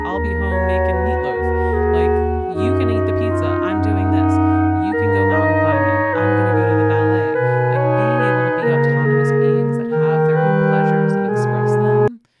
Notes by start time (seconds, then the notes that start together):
Already playing: D4 A#5
0.11 D#2 A#4
0.51 F#4 C#5
0.93 B4
1.32 D#2 A#4
1.73 F#4 G#4
2.53 F#2 D#4 F#4 D#5
2.93 D#4
3.31 F4
3.70 F#2 D#4 F#5
4.12 D#4
4.92 G2 A#4 A#5
5.32 D#4 D#5
5.73 C#5
6.13 G#2 D#4 B4 G#5
6.54 D#4 A#4
7.34 B2 B4 G#5
7.76 D#4 C#5
8.19 B4
8.62 C#3 A#3 A#4 A#5
9.05 A#3 G#4
9.91 D#3 A#4 G5
10.36 G3 B4
10.83 A#4
11.29 B2 G#3 G#4 G#5
11.77 G#3